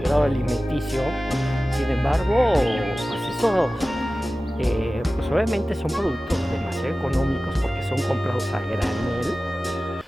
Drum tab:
HH |xxxxxxxxxxxx|xxxxxxxxxxxx|
SD |---o-----o--|---o-----o--|
BD |o----oo----o|o----oo-----|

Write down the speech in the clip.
grado alimenticio, sin embargo, pues eso eh, pues obviamente son productos demasiado económicos porque son comprados a granel